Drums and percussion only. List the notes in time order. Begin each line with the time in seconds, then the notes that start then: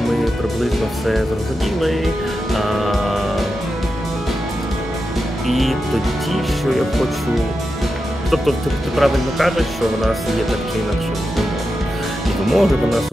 0.05 closed hi-hat
0.27 kick, closed hi-hat
0.49 closed hi-hat
0.72 kick, snare, closed hi-hat
0.94 closed hi-hat
1.16 kick, closed hi-hat
1.38 closed hi-hat
1.60 kick, snare, closed hi-hat
1.82 closed hi-hat
2.05 kick, closed hi-hat
2.27 snare, closed hi-hat
2.49 kick, snare, closed hi-hat
2.71 closed hi-hat
2.94 kick, closed hi-hat
3.16 closed hi-hat
3.38 kick, snare, closed hi-hat
3.61 closed hi-hat
3.83 kick, closed hi-hat
4.05 closed hi-hat
4.27 kick, snare, closed hi-hat
4.49 closed hi-hat
4.71 kick, closed hi-hat
4.94 closed hi-hat
5.16 kick, snare, closed hi-hat
5.38 closed hi-hat
5.60 kick, closed hi-hat
5.82 snare, closed hi-hat
6.04 kick, snare, closed hi-hat
6.26 closed hi-hat
6.48 kick, closed hi-hat
6.71 closed hi-hat
6.93 kick, snare, closed hi-hat
7.16 closed hi-hat
7.37 kick, closed hi-hat
7.59 closed hi-hat
7.81 kick, snare, closed hi-hat
8.04 closed hi-hat
8.26 kick, closed hi-hat
8.48 closed hi-hat
8.70 kick, snare
8.82 snare
8.93 snare
9.04 snare
9.14 kick, crash
9.37 closed hi-hat
9.59 kick, snare
9.81 closed hi-hat
10.04 kick
10.26 snare, closed hi-hat
10.48 kick, snare
10.70 closed hi-hat
10.92 kick
11.15 closed hi-hat
11.37 kick, snare
11.59 closed hi-hat
11.81 kick
12.03 closed hi-hat
12.25 kick, snare
12.47 closed hi-hat
12.70 kick
12.92 closed hi-hat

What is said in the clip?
ми приблизно все зрозуміли. А, І тоді, що я хочу Ну, тобто, ти ти правильно кажеш, що в нас є так чи інакше вимоги, і вимоги в нас,